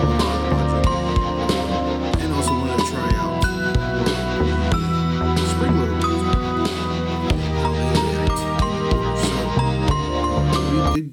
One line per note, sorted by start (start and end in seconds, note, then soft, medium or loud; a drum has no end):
0.00 0.49 D2 loud
0.00 0.82 D3 medium
0.00 2.13 D3 medium
0.00 0.83 A#3 medium
0.00 0.85 C4 medium
0.00 1.15 D4 medium
0.00 0.86 F4 medium
0.00 2.11 F4 medium
0.00 2.11 C5 medium
0.00 2.11 D5 medium
0.00 2.11 A#5 medium
0.00 0.89 D6 loud
0.19 1.48 C4 medium
0.19 snare loud
0.19 ride medium
0.19 tambourine medium
0.51 2.09 D2 loud
0.51 2.20 A#4 medium
0.83 1.47 D3 medium
0.83 2.20 F3 medium
0.83 1.48 A#3 medium
0.83 1.50 C4 medium
0.83 1.50 F4 medium
0.83 1.78 C6 medium
0.83 kick loud
0.83 ride medium
1.16 1.79 D4 medium
1.16 kick medium
1.48 2.13 D3 medium
1.48 2.14 A#3 medium
1.48 2.20 C4 medium
1.48 2.15 C4 medium
1.48 2.15 F4 medium
1.48 snare loud
1.48 ride medium
1.48 tambourine medium
1.81 2.20 D4 medium
2.11 3.42 E2 medium
2.11 3.71 E2 loud
2.11 3.42 B2 medium
2.11 3.40 E3 medium
2.11 3.42 B3 medium
2.11 7.26 F#4 medium
2.11 7.26 B4 medium
2.11 4.69 E5 medium
2.11 7.26 B5 medium
2.11 kick loud
2.11 ride medium
2.16 3.44 E4 medium
2.16 3.44 F#4 loud
2.46 3.74 B3 medium
2.46 2.79 B5 medium
2.78 3.41 F#3 medium
2.78 3.46 B5 medium
2.78 snare loud
2.78 ride medium
2.78 tambourine medium
3.10 5.68 E4 medium
3.10 kick medium
3.42 4.07 E3 medium
3.42 4.06 F#3 medium
3.42 4.07 B3 medium
3.42 4.08 E4 medium
3.42 4.09 F#4 medium
3.42 4.76 F#6 loud
3.42 kick loud
3.42 ride medium
3.74 4.36 B1 medium
3.74 4.38 B3 medium
3.74 kick medium
4.06 5.35 F#3 medium
4.06 4.72 B3 medium
4.06 4.73 E4 medium
4.06 4.73 F#4 medium
4.06 snare loud
4.06 ride medium
4.06 tambourine medium
4.39 4.70 D#2 medium
4.39 5.03 B3 medium
4.70 6.00 E2 medium
4.70 5.18 E2 loud
4.70 6.01 B2 medium
4.70 7.30 E3 medium
4.70 5.99 E3 medium
4.70 6.00 B3 medium
4.70 7.27 F#5 medium
4.70 6.06 E6 loud
4.70 kick loud
4.70 ride medium
4.75 6.01 E4 medium
4.75 6.03 F#4 medium
5.04 6.32 B3 medium
5.21 5.66 E2 loud
5.36 5.99 F#3 medium
5.36 snare loud
5.36 ride medium
5.36 tambourine medium
5.68 7.26 E2 loud
5.68 7.37 E4 medium
6.00 6.64 E3 medium
6.00 6.64 F#3 medium
6.00 6.65 B3 medium
6.00 6.66 E4 medium
6.00 6.67 F#4 medium
6.00 ride medium
6.04 6.95 D#6 medium
6.33 6.97 B3 medium
6.33 kick medium
6.65 7.28 E3 medium
6.65 7.36 F#3 medium
6.65 7.31 B3 medium
6.65 7.31 E4 medium
6.65 snare loud
6.65 ride medium
6.65 tambourine medium
6.69 7.32 F#4 medium
6.98 7.37 B3 medium
7.29 8.87 D#2 loud
7.29 8.57 D#3 medium
7.29 9.88 D#3 medium
7.29 8.59 A#3 medium
7.29 9.85 G4 medium
7.29 9.85 A#4 medium
7.29 9.86 D#5 medium
7.29 10.95 A#5 medium
7.29 kick loud
7.29 ride medium
7.33 8.59 D#4 medium
7.33 8.61 G4 loud
7.64 8.90 A#3 medium
7.64 7.96 A#5 medium
7.95 8.58 G3 medium
7.95 8.29 A#5 medium
7.95 snare loud
7.95 ride medium
7.95 tambourine medium
8.27 9.95 D#4 medium
8.27 8.61 D6 medium
8.27 kick medium
8.58 9.22 D#3 medium
8.58 9.22 G3 medium
8.58 9.23 A#3 medium
8.58 9.24 D#4 medium
8.58 kick loud
8.58 ride medium
8.62 9.25 G4 medium
8.62 9.60 C6 medium
8.91 9.53 A#1 loud
8.91 9.55 A#3 medium
8.91 kick loud
9.23 9.86 D#3 medium
9.23 9.94 G3 medium
9.23 9.87 A#3 medium
9.23 9.88 D#4 medium
9.23 9.89 G4 medium
9.23 snare loud
9.23 ride medium
9.23 tambourine medium
9.56 9.87 C2 loud
9.56 9.95 A#3 medium
9.56 9.90 A#5 medium
9.86 10.34 D2 loud
9.86 10.84 D3 medium
9.86 10.95 D3 medium
9.86 10.85 A#3 medium
9.86 10.84 C4 medium
9.86 10.95 F4 medium
9.86 10.82 F4 medium
9.86 10.95 C5 medium
9.86 10.95 D5 medium
9.86 kick loud
9.86 ride medium
9.91 10.23 C6 loud
10.20 10.95 D4 medium
10.20 10.55 C6 medium
10.37 10.82 D2 medium
10.53 10.95 C4 medium
10.53 10.86 D6 loud
10.53 snare loud
10.53 ride medium
10.53 tambourine medium
10.83 10.95 D2 loud
10.83 10.95 A#3 soft
10.83 10.95 C4 soft
10.83 10.95 F4 medium
10.83 10.95 A#4 medium
10.87 10.95 D6 loud